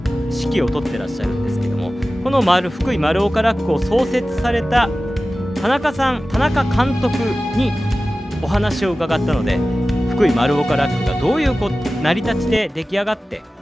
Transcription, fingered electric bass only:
X:1
M:4/4
L:1/16
Q:"Swing 16ths" 1/4=76
K:G#m
V:1 name="Fingered electric bass" clef=bass
B,,,4- B,,, z G,,, G,,2 z F,, G,, z2 D,,2- | D,,4- D,, z D,, D, F,,,2 F,, F,, z2 F,,,2 | G,,,4- G,,, z G,,, G,,2 z D,, G,, z2 A,,,2 | B,,,4- B,,, z B,,, B,,2 z B,,, B,, z2 F,,,2 |]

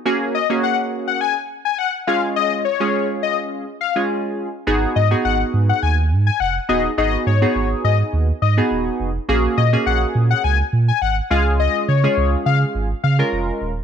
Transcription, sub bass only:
X:1
M:4/4
L:1/8
Q:1/4=104
K:G#dor
V:1 name="Sub bass" clef=bass
z8 | z8 | G,,, G,, G,,, G,, D,, G,, E,,, D,,, | G,,, G,, G,,, G,, D,, G,, D,,, E,,, |
A,,, A,, A,,, A,, C,, A,, G,,, C,,- | C,, C, C,, C, G,,, C, E,,, D,,, |]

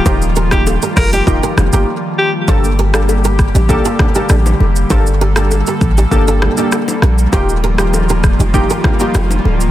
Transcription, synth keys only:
X:1
M:4/4
L:1/16
Q:1/4=99
K:Gm
V:1 name="Synth keys"
[B,EFG] z2 [B,EFG] z4 [B,EFG]3 [B,EFG] z4 | [B,DGA] z2 [B,DGA] z4 [B,DGA]3 [B,DGA] z4 | [B,DGA] z2 [B,DGA] z4 [B,DGA]3 [B,DGA] z4 | [B,EFG] z2 [B,EFG] z4 [B,EFG]3 [B,EFG] z4 |]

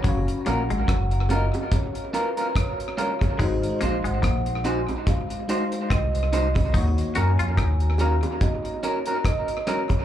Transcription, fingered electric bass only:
X:1
M:4/4
L:1/16
Q:"Swing 16ths" 1/4=72
K:F#
V:1 name="Fingered electric bass" clef=bass
F,,, z A,,, G,,, F,,,3 z8 z | G,,, z A,,, G,,, A,,,3 z4 z ^B,,,4 | D,, z F,, E,, D,,3 z8 z |]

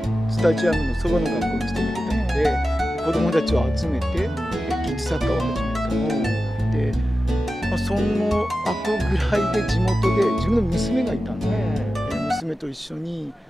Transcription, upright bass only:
X:1
M:4/4
L:1/8
Q:"Swing" 1/4=174
K:A
V:1 name="Upright bass" clef=bass
A,,,4 E,,,4 | F,,,4 B,,,2 C,,2 | D,,4 C,,2 D,,2 | E,,2 D,,2 C,,2 B,,,2 |
A,,,4 G,,,2 A,,,2 | B,,,4 F,,,4 | E,,4 C,,2 B,,,2 | A,,,4 E,,,4 |
F,,,2 A,,,2 G,,,2 F,,,2 |]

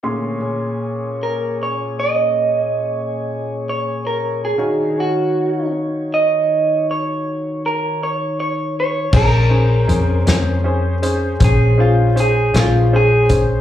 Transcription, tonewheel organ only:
X:1
M:12/8
L:1/8
Q:3/8=53
K:Bbm
V:1 name="Tonewheel organ"
[=D,=A,_d] [B,,D_Ad]8- [B,,DAd]3 | [E,=DGB] [E,_d]8- [E,d]3 | [=D_d=a] [_D_Ac]8- [DAc]3 |]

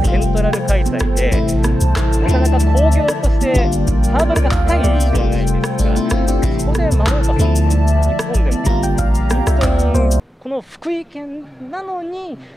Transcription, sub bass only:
X:1
M:4/4
L:1/16
Q:1/4=94
K:Gdor
V:1 name="Sub bass" clef=bass
F,,,3 z3 G,,,2 A,,,3 C,, A,,,2 D,,2- | D,,3 z3 G,,,2 B,,,3 C,, D,,2 C,,2 | F,,,3 z3 G,,,2 A,,,3 C,, A,,,2 D,,2- | D,,3 z3 G,,,2 B,,,3 C,, D,,2 C,,2 |]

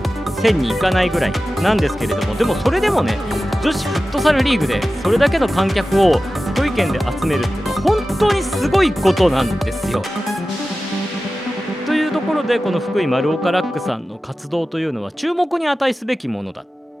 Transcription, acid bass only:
X:1
M:4/4
L:1/16
Q:1/4=138
K:G
V:1 name="Acid bass" clef=bass
G, D G, z G, _A, G, G, z B, G, G, z B, z G, | G, D G, z G, _A, G, G, z B, G A, D A,2 G, | G, D G, z G, _A, G, G, z B, G, G, z B, z G, | G, D G, z G, _A, G, G, z B, G, G, z B, z G, |
G, D G, z G, _A, G, G, z B, G, G, z B, z G, | G, D G, z G, _A, G, G, z B, G, A, z A, A, =F, | G, D G, z G, _A, G, G, z B, G, G, z B, z G, | G, D G, z G, _A, G, G, z B, G, G, z B, z G, |]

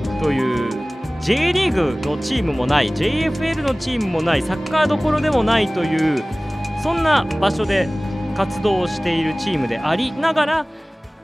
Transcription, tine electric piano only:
X:1
M:4/4
L:1/16
Q:"Swing 16ths" 1/4=91
K:Ab
V:1 name="Tine electric piano"
[G,A,Ec]3 [A,EGc] z6 [A,EGc]6 | [G,EFc]3 [G,EFc] z6 [G,EFc]6 | [G,EFc]3 [G,EFc] z6 z [G,EFc] [G,EFB] z [G,A,Ec]2- | [G,A,Ec]16 |]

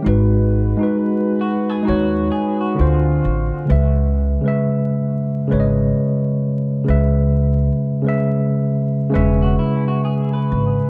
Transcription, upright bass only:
X:1
M:4/4
L:1/16
Q:"Swing 16ths" 1/4=66
K:C#m
V:1 name="Upright bass" clef=bass
G,,,3 z4 z D,,2 z2 =D,,2 A,,, z | C,,3 z4 z G,,,2 z4 C,,2- | C,,2 z6 E,,,2 z4 G,,, z |]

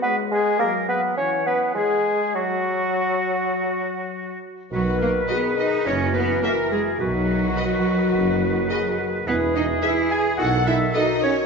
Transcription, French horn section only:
X:1
M:4/4
L:1/8
Q:1/4=105
K:B
V:1 name="French horn section"
G,2 F,2 E,2 G,2 | F,6- F, z | B2 G2 F4 | D E F4 G F |
E4 D2 F2 |]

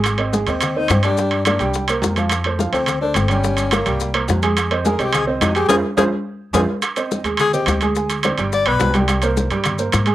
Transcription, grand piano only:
X:1
M:4/4
L:1/8
Q:1/4=212
K:Fm
V:1 name="Grand piano"
[A,Aa] [Cce] [A,Aa] [Cce]2 [Cce]2 [G,Gg] | [G,Gg]2 [B,B=d] [G,Gg]2 [B,Bc]2 [F,Ff]- | [F,Ff] [=A,=Ac] [F,Ff] [A,Ac]2 [A,Ac]2 [G,Gg] | [G,Gg]2 [B,Bd] [G,Gg]2 [B,Bc]2 [A,Aa]- |
[A,Aa] [Cce] [A,Aa] [Cce]2 [Cce]2 [A,Aa] | [FAc] z [FAc] z3 [FAc] z | [K:Ab] z [Cce]2 [A,Aa]2 [Cce]2 [A,Aa] | [A,Aa]2 [Cc=d] [G,Gg]2 [=B,=Bd]2 [G,Gg]- |
[G,Gg] [B,Bc]2 [G,Gg]2 [B,Bc]2 [A,Aa] |]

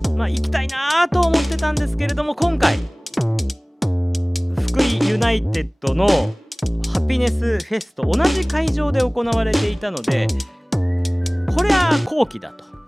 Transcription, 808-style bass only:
X:1
M:4/4
L:1/16
Q:1/4=139
K:Cmix
V:1 name="808-style bass" clef=bass
D,,6 z4 C,,6 | A,,,2 A,, A,,, z2 A,,,2 A,, A,,, z3 A,,2 C,, | z3 F,,6- F,, B,,,3 B,,3 | A,,,2 A,, A,,, z2 A,,,3 A,, z3 A,,,3 |
D,,6 z4 C,,6 | A,,,2 A,, A,,, z2 A,,,2 A,, A,,, z3 A,,2 C,, | z3 F,,6- F,, B,,,3 B,,3 |]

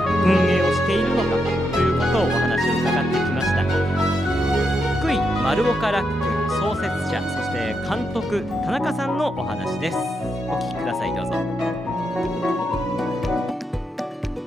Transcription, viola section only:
X:1
M:6/8
L:1/16
Q:3/8=71
K:Db
V:1 name="Viola section"
A6 B6 | [K:B] G6 F6 | E6 F2 G2 A2 | B6 G6 |
D8- D z3 | z4 [DF]2 z4 [DF]2 | z4 [CE]2 z4 [CE]2 | z4 [CF]2 z4 [B,F]2 |]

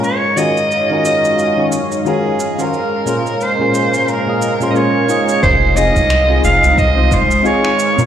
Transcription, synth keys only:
X:1
M:4/4
L:1/16
Q:"Swing 16ths" 1/4=89
K:Fphr
V:1 name="Synth keys"
z2 [E,DFGAB] z2 [E,DFGAB]4 [E,DFGAd] z2 [E,DFGAB] z2 [E,DFGAc] | z2 [B,,DFAc] z2 [B,,DFAc]4 [B,,DFAe] z [B,,DFAc] [B,,DFAc]2 [EFAe]2- | [EFAe]2 [CEFA] z2 [CEFA]4 [CEFc] z2 [CEFA] z2 [CDFB] |]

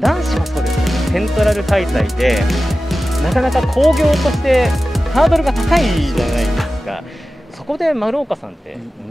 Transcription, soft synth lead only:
X:1
M:4/4
L:1/16
Q:"Swing 16ths" 1/4=147
K:B
V:1 name="Soft synth lead"
d2 d2 z f2 f2 d2 z d3 z | e2 f3 g2 g2 e2 z e3 z | g2 a2 z b2 b2 g2 z g4 | e2 f2 z g2 g2 e2 z d3 z |
d2 z12 z2 |]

